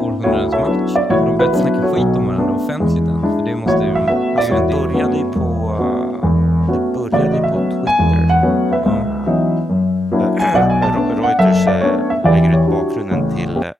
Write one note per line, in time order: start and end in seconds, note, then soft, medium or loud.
0.00 0.11 A#3 soft
0.00 0.11 C4 soft
0.00 0.11 D4 soft
0.00 0.12 E4 medium
0.24 0.62 D2 medium
0.24 0.66 E4 medium
0.24 1.06 F#4 medium
0.24 0.30 C#5 medium
0.52 1.35 A4 medium
0.52 1.09 C#5 medium
0.52 0.97 E5 medium
0.67 0.97 F#3 soft
0.67 0.97 B3 soft
0.67 0.97 C#4 soft
0.67 0.97 D4 soft
0.67 0.97 E4 soft
0.96 1.09 D5 medium
1.10 1.47 A1 soft
1.10 1.38 E4 medium
1.10 1.38 F#4 medium
1.10 1.17 C#5 medium
1.39 1.53 E4 soft
1.39 1.82 F#4 medium
1.39 1.83 B4 medium
1.53 1.82 F#3 medium
1.53 1.83 B3 soft
1.53 1.83 C#4 soft
1.53 1.83 D4 soft
1.53 1.83 E4 medium
1.82 2.63 F#4 soft
1.82 2.62 A4 soft
1.82 2.21 C#5 medium
1.96 2.32 B1 medium
1.96 2.32 B2 medium
2.38 2.67 A3 soft
2.38 2.67 B3 soft
2.38 2.67 C#4 soft
2.38 2.67 D4 medium
2.80 3.17 E2 medium
2.80 3.17 G#3 medium
3.23 3.52 G#3 medium
3.23 3.52 D4 soft
3.23 3.52 E4 medium
3.66 4.03 A1 medium
3.66 4.48 E4 medium
3.66 4.08 F#4 medium
3.66 3.74 C#5 medium
3.95 4.06 E5 medium
4.08 4.38 A3 soft
4.08 4.38 B3 soft
4.08 4.39 C#4 soft
4.08 4.39 F#4 medium
4.08 4.37 E5 medium
4.38 4.52 D5 medium
4.51 4.88 E1 medium
4.51 6.64 E4 medium
4.51 4.93 F#4 medium
4.51 6.63 C#5 medium
4.93 5.24 A3 medium
4.93 5.23 B3 soft
4.93 5.24 C#4 soft
4.93 5.24 F#4 medium
5.35 5.73 E1 medium
5.79 6.09 A3 soft
5.79 6.09 B3 soft
5.79 6.09 C#4 soft
5.79 6.09 F#4 soft
6.23 6.62 E1 medium
6.23 6.61 E2 medium
6.67 6.98 A3 soft
6.67 6.98 B3 soft
6.67 6.99 C#4 soft
6.67 6.99 F#4 medium
7.12 7.50 A1 medium
7.12 7.50 C#3 medium
7.12 7.96 F#4 medium
7.12 7.33 D5 medium
7.32 7.41 D#5 medium
7.44 7.83 E5 medium
7.55 7.85 F#3 soft
7.55 7.85 A3 soft
7.55 7.85 B3 soft
7.55 7.85 C#4 soft
7.87 8.30 G#5 loud
7.99 8.36 E1 medium
7.99 8.37 E2 soft
8.30 8.68 F#5 medium
8.42 8.72 F#3 soft
8.42 8.72 A3 soft
8.42 8.72 B3 soft
8.42 8.72 C#4 medium
8.72 9.66 B4 soft
8.72 9.94 E5 medium
8.86 9.22 C#2 medium
9.26 9.56 E3 soft
9.26 9.56 F#3 soft
9.26 9.56 B3 soft
9.26 9.56 C#4 soft
9.26 9.56 D#4 medium
9.69 10.06 F#2 medium
10.11 10.41 F#3 medium
10.11 10.41 A#3 medium
10.11 10.42 D4 soft
10.11 10.42 E4 medium
10.39 10.53 G#5 medium
10.54 10.90 B1 medium
10.54 10.90 B2 medium
10.54 11.35 D5 medium
10.54 10.60 F#5 medium
10.70 10.80 G#5 medium
10.82 11.21 A5 medium
10.96 11.25 A3 soft
10.96 11.25 B3 soft
10.96 11.25 C#4 soft
10.96 11.26 D4 medium
11.23 11.39 F#5 medium
11.39 11.75 F#1 medium
11.39 11.75 F#2 medium
11.39 12.20 A4 medium
11.39 11.65 E5 loud
11.67 11.82 D5 medium
11.81 12.11 A3 medium
11.81 12.12 B3 medium
11.81 12.12 C#4 medium
11.81 12.12 D4 medium
11.81 12.10 C#5 medium
12.10 12.23 E5 medium
12.24 12.61 E2 medium
12.24 12.61 E3 medium
12.24 12.52 G4 medium
12.24 12.54 D5 medium
12.53 13.54 G4 soft
12.53 13.63 C#5 medium
12.67 12.97 G3 soft
12.67 12.97 D4 soft
12.67 12.97 E4 soft
12.67 12.98 F#4 soft
13.11 13.49 A1 medium
13.11 13.49 C#3 medium
13.55 13.63 A3 soft
13.55 13.63 A#3 soft
13.55 13.63 C#4 soft
13.55 13.63 G4 medium